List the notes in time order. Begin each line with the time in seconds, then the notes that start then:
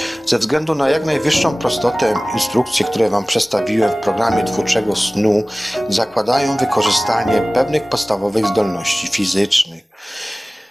Already playing: A#1 E3 G3 C#4 E4 C5
0.86 D#4 A#4
1.11 E4 C5
1.33 A#1 F3 A#3 C#4 C#5
1.37 F4
1.65 F#4 D#5
1.77 F5
1.87 F#5
1.94 A#5
2.01 G#5
2.09 A#5
2.16 C6
2.25 A#5
2.34 C5 G#5
2.83 A#4 F#5
3.57 F#4 D#5
3.82 G#4 F5
4.07 C5 G#5
4.28 A#1 F#3 A#3 D#4 F#5
4.33 A#4
5.74 F#4 D#5
6.32 G#4 F5
6.47 G#5
6.59 F#5
6.69 G#5
6.78 A#5
6.86 C6
6.95 A#5
7.05 G#5
7.16 F#5
7.25 A#1 F3 A#3 F5
7.29 C#4 A#4
8.43 F5 C#6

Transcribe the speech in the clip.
Ze względu na jak najwyższą prostotę instrukcje, które Wam przedstawiłem w programie twórczego snu, zakładają wykorzystanie pewnych podstawowych zdolności fizycznych.